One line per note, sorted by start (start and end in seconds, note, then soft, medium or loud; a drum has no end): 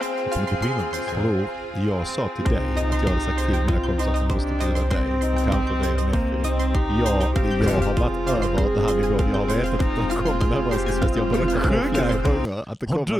0.00 1.24 F1 medium
0.00 2.42 C4 medium
0.00 2.45 C4 loud
0.00 0.32 F4 medium
0.00 2.42 F4 medium
0.00 0.63 G#4 medium
0.00 2.43 G#4 loud
0.00 0.93 C5 medium
0.00 0.12 C5 medium
0.00 closed hi-hat medium
0.17 closed hi-hat soft
0.32 0.61 F4 medium
0.32 0.38 F5 loud
0.32 closed hi-hat medium
0.47 0.53 C6 medium
0.47 closed hi-hat soft
0.62 0.80 G#4 medium
0.62 0.73 C6 loud
0.62 closed hi-hat medium
0.79 closed hi-hat soft
0.93 1.22 C5 medium
0.93 1.03 C6 medium
0.93 closed hi-hat medium
1.08 1.14 G#5 medium
1.08 closed hi-hat soft
1.84 2.48 C4 loud
2.45 7.33 C2 medium
2.45 12.45 C4 loud
2.45 2.63 C4 loud
2.45 3.70 D#4 loud
2.45 7.32 G4 loud
2.45 2.56 C5 medium
2.45 kick loud
2.45 closed hi-hat soft
2.76 3.05 D#4 medium
2.76 2.83 D#5 loud
2.76 closed hi-hat medium
2.91 2.98 C6 medium
2.91 closed hi-hat medium
3.06 3.24 G4 medium
3.06 3.17 C6 loud
3.06 kick loud
3.06 closed hi-hat medium
3.37 3.67 C5 medium
3.37 3.48 C6 medium
3.37 closed hi-hat medium
3.53 3.59 G5 medium
3.53 closed hi-hat medium
3.68 3.86 C4 medium
3.68 3.99 F4 loud
3.68 3.79 D#5 loud
3.68 kick loud
3.68 closed hi-hat soft
3.83 3.94 G6 medium
3.98 4.30 D#4 loud
3.98 4.28 D#4 medium
3.98 4.14 C5 medium
3.98 closed hi-hat medium
4.14 4.20 D#5 medium
4.14 closed hi-hat medium
4.29 4.90 D4 loud
4.29 4.47 G4 medium
4.29 4.40 C5 medium
4.29 kick loud
4.29 closed hi-hat soft
4.60 4.89 C5 medium
4.60 4.67 D#5 loud
4.60 closed hi-hat medium
4.75 4.82 C6 medium
4.75 closed hi-hat medium
4.91 6.14 C4 loud
4.91 5.09 C4 medium
4.91 5.01 C6 loud
4.91 kick loud
4.91 closed hi-hat soft
5.21 5.51 D#4 medium
5.21 5.32 C6 medium
5.21 closed hi-hat medium
5.36 5.43 G5 medium
5.36 closed hi-hat medium
5.52 5.70 G4 medium
5.52 5.62 D#5 loud
5.52 kick loud
5.52 closed hi-hat medium
5.67 5.78 G6 medium
5.83 5.97 C5 medium
5.83 6.12 C5 medium
5.83 closed hi-hat medium
5.98 6.04 D#5 medium
5.98 closed hi-hat medium
6.13 6.45 A#3 medium
6.13 6.31 C4 medium
6.13 6.24 C5 medium
6.13 kick loud
6.13 closed hi-hat medium
6.44 6.76 C4 loud
6.44 6.73 D#4 medium
6.44 6.51 D#5 loud
6.44 closed hi-hat medium
6.59 6.66 C6 medium
6.59 closed hi-hat medium
6.74 7.35 D#4 loud
6.74 6.92 G4 medium
6.74 6.85 C6 loud
6.74 kick loud
6.74 closed hi-hat soft
7.05 7.34 C5 medium
7.05 7.16 C6 medium
7.05 closed hi-hat medium
7.21 7.27 G5 medium
7.21 closed hi-hat medium
7.35 12.22 F1 medium
7.35 12.22 G#3 loud
7.35 7.53 C4 loud
7.35 12.21 F4 medium
7.35 7.98 G4 loud
7.35 7.46 F5 loud
7.35 kick loud
7.35 closed hi-hat soft
7.51 7.62 G6 medium
7.66 7.95 F4 medium
7.66 7.81 C5 medium
7.66 closed hi-hat medium
7.82 7.88 F5 medium
7.82 closed hi-hat medium
7.97 8.59 F4 loud
7.97 8.14 G#4 medium
7.97 8.07 C5 medium
7.97 kick loud
7.97 closed hi-hat soft
8.27 8.56 C5 medium
8.27 8.34 F5 loud
8.27 closed hi-hat medium
8.42 8.49 C6 medium
8.42 closed hi-hat medium
8.57 8.75 C4 medium
8.57 9.21 G#4 loud
8.57 8.69 C6 loud
8.57 kick loud
8.57 closed hi-hat soft
8.87 9.18 F4 medium
8.87 8.99 C6 medium
8.87 closed hi-hat medium
9.02 9.10 G#5 medium
9.02 closed hi-hat medium
9.18 9.80 C4 loud
9.18 9.37 G#4 medium
9.18 9.30 F5 loud
9.18 kick loud
9.18 closed hi-hat soft
9.34 9.45 G6 medium
9.48 9.64 C5 medium
9.48 9.79 C5 medium
9.48 closed hi-hat medium
9.64 9.71 F5 medium
9.64 closed hi-hat medium
9.79 9.98 C4 medium
9.79 10.12 D#4 loud
9.79 9.90 C5 medium
9.79 kick loud
9.79 closed hi-hat soft
10.10 10.73 F4 loud
10.10 10.40 F4 medium
10.10 10.17 F5 loud
10.10 closed hi-hat medium
10.26 10.32 C6 medium
10.26 closed hi-hat medium
10.41 10.59 G#4 medium
10.41 10.52 C6 loud
10.41 kick loud
10.41 closed hi-hat medium
10.71 11.04 G4 loud
10.71 11.01 C5 medium
10.71 10.82 C6 medium
10.71 closed hi-hat medium
10.86 10.93 G#5 medium
10.86 closed hi-hat medium
11.02 11.20 C4 medium
11.02 11.67 F4 loud
11.02 11.13 F5 medium
11.02 kick loud
11.02 closed hi-hat soft
11.17 11.28 G6 medium
11.33 11.62 F4 medium
11.33 11.48 C5 medium
11.33 closed hi-hat medium
11.48 11.55 F5 medium
11.48 closed hi-hat medium
11.63 12.28 C4 loud
11.63 11.82 G#4 medium
11.63 11.74 C5 medium
11.63 kick loud
11.63 closed hi-hat soft
11.94 12.24 C5 medium
11.94 12.01 F5 loud
11.94 closed hi-hat medium
12.09 12.16 C6 medium
12.09 closed hi-hat soft
12.25 12.45 C2 medium
12.25 12.43 C4 medium
12.25 12.45 D#4 loud
12.25 12.36 C5 medium
12.25 kick loud
12.25 closed hi-hat soft